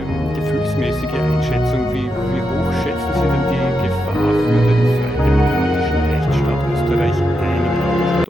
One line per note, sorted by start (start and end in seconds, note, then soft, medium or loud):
0.00 0.11 C#4 soft
0.00 0.11 F#4 soft
0.00 0.12 A#4 soft
0.08 0.41 D#2 soft
0.08 0.42 D#2 soft
0.08 0.43 D#2 soft
0.08 1.09 G#4 soft
0.08 1.08 D#5 soft
0.08 2.10 D#5 soft
0.44 0.78 G#1 soft
0.44 0.78 G#2 soft
0.78 1.13 B1 soft
0.78 1.13 B2 soft
1.13 1.46 D#2 soft
1.13 1.46 D#3 soft
1.13 2.10 F#4 soft
1.13 2.14 F#4 soft
1.13 2.10 A#4 soft
1.13 2.12 F#5 soft
1.46 1.80 B1 soft
1.46 1.80 B2 soft
1.81 2.14 G#1 soft
1.81 2.14 G#2 soft
2.13 2.47 F#1 soft
2.13 2.47 F#2 soft
2.13 2.79 A#2 soft
2.13 4.15 A#4 soft
2.13 4.11 C#5 soft
2.13 4.10 F#5 soft
2.47 2.80 F1 soft
2.47 2.80 F2 soft
2.80 3.14 D#2 soft
3.13 3.47 C#2 soft
3.13 3.47 C#2 medium
3.13 4.11 F3 soft
3.13 4.12 A#4 soft
3.48 3.81 F1 medium
3.48 3.81 F2 soft
3.81 4.15 F#1 medium
3.81 4.15 F#2 soft
4.14 4.48 G#1 medium
4.14 4.47 G#2 soft
4.14 4.48 G#2 medium
4.14 5.16 G#4 medium
4.14 5.15 B4 medium
4.14 5.17 D#5 soft
4.48 4.82 A#1 medium
4.48 4.82 A#2 medium
4.83 5.18 B1 medium
4.83 5.18 B2 soft
5.17 5.53 C#2 medium
5.17 5.54 C#3 medium
5.17 6.24 D#4 soft
5.17 6.24 G#4 soft
5.17 6.27 A#4 medium
5.17 6.25 D#5 medium
5.17 6.25 F#5 medium
5.54 5.89 F2 soft
5.54 5.90 F3 soft
5.90 6.26 D#2 soft
5.90 6.27 D#3 soft
6.27 6.64 C#2 soft
6.27 7.01 C#2 soft
6.27 6.65 C#3 soft
6.27 7.39 F4 soft
6.27 8.24 G#4 soft
6.27 7.39 F5 soft
6.65 7.02 D#2 soft
6.65 7.02 D#3 soft
7.02 7.40 F#2 soft
7.02 7.41 F#3 soft
7.40 7.79 F2 soft
7.40 8.24 F3 medium
7.40 7.79 F3 soft
7.40 8.24 F4 medium
7.40 8.24 F4 soft
7.40 8.24 G#4 soft
7.40 8.24 F5 medium
7.79 8.18 C#2 soft
7.79 8.18 C#3 soft
8.18 8.24 D#2 soft
8.18 8.24 D#3 soft